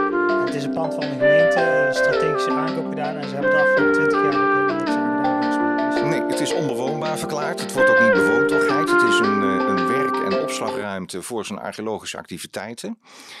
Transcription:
0.00 0.29 D4 medium
0.00 0.11 G4 medium
0.00 0.30 G4 medium
0.00 0.30 A4 medium
0.00 0.29 A#4 medium
0.11 0.45 F4 medium
0.29 0.66 G3 medium
0.29 0.66 E5 medium
0.29 maracas medium
0.47 0.84 C4 medium
0.47 maracas medium
0.66 1.02 C4 medium
0.84 1.39 D5 medium
0.84 1.39 A5 medium
1.02 1.39 C4 medium
1.02 maracas medium
1.20 1.58 G4 medium
1.20 1.60 D5 loud
1.39 1.94 F5 medium
1.39 maracas medium
1.56 1.94 G4 medium
1.56 1.93 C5 medium
1.56 1.94 C5 medium
1.56 2.13 E5 medium
1.56 2.12 G5 medium
1.56 maracas medium
1.94 2.13 C5 medium
1.94 2.50 D5 medium
1.94 2.49 E5 medium
1.94 maracas medium
2.11 2.48 G4 medium
2.11 2.17 A#4 medium
2.11 2.50 C5 medium
2.11 maracas medium
2.16 2.30 A4 medium
2.30 2.36 A4 medium
2.35 2.67 G4 medium
2.49 2.85 C4 medium
2.49 2.86 A5 medium
2.49 maracas medium
2.67 3.04 G3 medium
2.67 maracas medium
2.85 3.22 G3 medium
3.03 3.59 A4 medium
3.03 3.58 E5 medium
3.03 maracas soft
3.23 3.59 G3 medium
3.23 maracas medium
3.41 3.77 D4 medium
3.41 3.80 C5 medium
3.58 4.14 C5 medium
3.58 maracas medium
3.77 4.14 D4 medium
3.77 4.13 G4 medium
3.77 4.32 A#4 medium
3.77 4.15 A#4 loud
3.77 4.31 D5 medium
3.77 maracas medium
4.13 4.32 G4 medium
4.13 4.69 A4 medium
4.13 4.68 A#4 medium
4.13 maracas medium
4.32 4.68 D4 medium
4.32 4.69 G4 medium
4.32 4.72 G4 medium
4.32 maracas medium
4.68 5.05 G3 medium
4.68 4.89 E4 medium
4.68 5.05 E5 medium
4.68 maracas medium
4.87 5.24 A#3 medium
4.87 6.69 D4 medium
4.87 maracas medium
5.05 5.41 A#3 medium
5.24 5.78 C5 medium
5.24 5.78 G5 medium
5.24 maracas medium
5.42 5.78 A#3 medium
5.42 maracas medium
5.60 5.96 F4 medium
5.78 6.32 E5 medium
5.78 maracas medium
5.96 6.32 F4 medium
5.96 6.32 A#4 medium
5.96 6.51 D5 medium
5.96 6.51 F5 medium
5.96 maracas medium
6.32 6.87 C5 medium
6.32 6.87 D5 medium
6.32 maracas medium
6.50 6.86 F4 medium
6.50 6.87 A#4 medium
6.50 maracas medium
6.86 7.23 A#3 medium
6.86 7.23 G5 medium
6.86 maracas medium
7.05 7.41 G3 medium
7.05 maracas medium
7.23 7.60 G3 medium
7.41 7.96 G4 medium
7.41 7.96 E5 medium
7.41 maracas medium
7.59 7.96 G3 medium
7.59 maracas medium
7.77 8.15 D4 medium
7.77 8.14 C5 loud
7.96 8.50 C5 medium
7.96 8.51 F5 medium
7.96 maracas medium
8.13 8.51 D4 medium
8.13 8.51 G4 medium
8.13 8.50 A#4 loud
8.13 8.70 A#4 medium
8.13 maracas medium
8.50 8.67 G4 medium
8.50 8.71 A#4 medium
8.50 9.06 E5 medium
8.50 maracas medium
8.69 9.06 D4 medium
8.69 9.05 G4 medium
8.69 8.86 G4 loud
8.69 maracas medium
8.87 9.25 F4 loud
9.06 9.42 G3 medium
9.06 9.42 A4 medium
9.06 maracas medium
9.23 9.60 C4 medium
9.23 10.68 G4 medium
9.23 maracas medium
9.41 9.77 C4 medium
9.60 10.14 C5 medium
9.60 10.14 A5 medium
9.60 maracas medium
9.77 10.13 C4 medium
9.77 maracas medium
9.96 10.32 G4 medium
10.14 10.68 A#5 medium
10.14 maracas medium
10.31 10.68 G4 medium
10.31 10.68 C5 medium
10.31 10.83 E5 medium
10.31 maracas medium
10.68 10.83 C5 medium
10.68 10.83 A5 medium
10.68 maracas medium

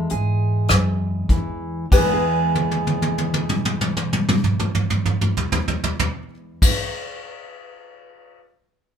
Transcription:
0.00 1.92 E2 medium
0.00 1.85 G#3 medium
0.00 1.27 E5 medium
0.10 0.65 G#2 medium
0.10 1.85 G#4 medium
0.10 closed hi-hat soft
0.68 1.26 F#2 medium
0.68 cross-stick medium
0.68 closed hi-hat medium
1.29 1.88 E2 medium
1.29 1.85 E3 medium
1.29 kick medium
1.29 closed hi-hat soft
1.92 6.83 E2 medium
1.92 6.88 E2 medium
1.92 6.83 G#4 medium
1.92 6.83 B4 medium
1.92 kick medium
1.92 crash medium
1.98 6.90 E3 medium
2.03 6.93 G#3 medium
2.08 6.95 B3 medium
2.13 6.98 G#4 medium
2.55 high tom soft
2.71 high tom soft
2.87 high tom soft
3.02 high tom soft
3.18 high tom soft
3.34 high tom soft
3.49 mid tom soft
3.65 mid tom soft
3.81 mid tom soft
3.97 mid tom soft
4.13 mid tom soft
4.29 mid tom medium
4.44 mid tom medium
4.59 mid tom medium
4.75 mid tom medium
4.90 mid tom medium
5.05 mid tom medium
5.21 mid tom medium
5.37 floor tom medium
5.52 floor tom medium
5.68 floor tom medium
5.84 floor tom medium
5.99 floor tom medium
6.62 kick medium
6.62 crash medium

